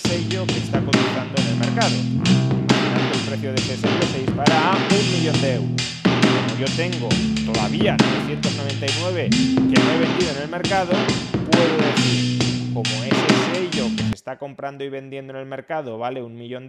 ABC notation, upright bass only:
X:1
M:4/4
L:1/16
Q:"Swing 16ths" 1/4=68
K:Am
V:1 name="Upright bass" clef=bass
A,,,6 E,,,4 C,,4 A,,,2- | A,,,4- A,,, z E,,,4 z E,,,3 E,,,2 | D,,6 A,,,4 F,,4 E,,2- | E,,4- E,, z B,,,4- B,,, E,,,3 D,, A,, |]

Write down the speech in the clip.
sello que está cotizando en el mercado. Imaginad que el precio de ese sello se dispara a un millón de euros. Como yo tengo todavía 999 que no he vendido en el mercado, puedo decir, como ese sello que se está comprando y vendiendo en el mercado vale un millón